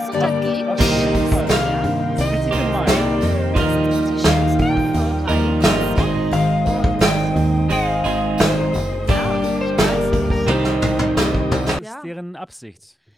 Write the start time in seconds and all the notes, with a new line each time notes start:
Already playing: G3 A#3 D4 G4 A#4 D5 G5 D6
0.12 G2 D3 G3 A#3 D4 G4 D5
0.43 G3 A#3 D4 G4
0.79 C2 C3 D#3 G3 A#3 C4 D#4 G4 D#5 C6, kick, crash
1.14 A#3 D#4 G4, kick, open hi-hat, tambourine
1.32 kick
1.47 C2 C3 G3 A#3 D#4 G4, snare, open hi-hat, tambourine
1.52 F5
1.84 G2, open hi-hat
2.17 C2 G3 A#3 D#4 G4 D#5, open hi-hat, tambourine
2.52 C2 C3 D#3 A#3 C4 D#4 G4, open hi-hat, tambourine
2.87 C2 C3 D#3 G3 A#3 C4 D#4 G4 D5, snare, open hi-hat, tambourine
3.21 F2 D#4 G4, snare, open hi-hat, tambourine
3.26 A#3
3.42 C5
3.56 D#2 D#3 F3 G3 A#3 D#4 G4 A#4 D#5 F5 D#6, kick, open hi-hat
3.89 A#3 D#4 G4, open hi-hat, tambourine
4.23 D#2 D#3 F3 A#3 D#4 G4, snare, open hi-hat, tambourine
4.28 F5
4.59 A#2 G5, kick, open hi-hat
4.77 kick
4.93 D#2 F3 A#3 D#4 G4, open hi-hat, tambourine
5.28 D#2 D#3 F3 G3 A#3 D#4 G4 A#4, open hi-hat, tambourine
5.60 G1 D#3 F3 G3 A#3 D#4 G4, snare, open hi-hat, tambourine
5.66 A#4 D#5
5.95 G#1 G#2 D#3 G#3 C4 D#4 G#4 C5 D#5, kick, snare, open hi-hat, tambourine
6.00 G#4
6.31 G#1 G#2 D#3 G#3 C4 D#4 G#4 F5, open hi-hat
6.66 G#3 C4 D#4 G#4, kick, open hi-hat, tambourine
6.84 kick
6.99 G#1 G#2 D#3 G#3 C4 D#4 G#4 G5, snare, open hi-hat, tambourine
7.36 D#2, open hi-hat
7.69 G#1 G#2 D#3 G#3 C4 F5, open hi-hat, tambourine
7.73 D#4 G#4
8.04 G#1 G#2 D#3 G#3 C4 D#4 G#4, open hi-hat, tambourine
8.38 G#1 G#2 D#3 G#3 C4 D#4 G#4 C5, snare, open hi-hat, tambourine
8.73 F#1 G#3 C4 D#4 G#4, open hi-hat, tambourine
9.07 G1 G2 D3 G3 A#3 D4 G4 A#4 D5 G5 D6, kick, open hi-hat, tambourine
9.42 G3 A#3 D4 G4, open hi-hat, tambourine
9.61 C5
9.78 G1 G2 D3 G3 A#3 D4 G4 A#4, snare, open hi-hat, tambourine
10.13 D2, kick, open hi-hat, tambourine
10.30 A#4, kick
10.47 C2 C3 D#3 G3 C4 D#4 G4 C5 D#5 D#6, high tom, tambourine
10.65 snare
10.80 C2 C4 D#4 G4, mid tom, tambourine
10.99 mid tom
11.17 C2 C3 G3 C4 D#4 G4, snare, tambourine
11.35 kick
11.51 C2 C4 D#4 G4, floor tom, tambourine
11.69 snare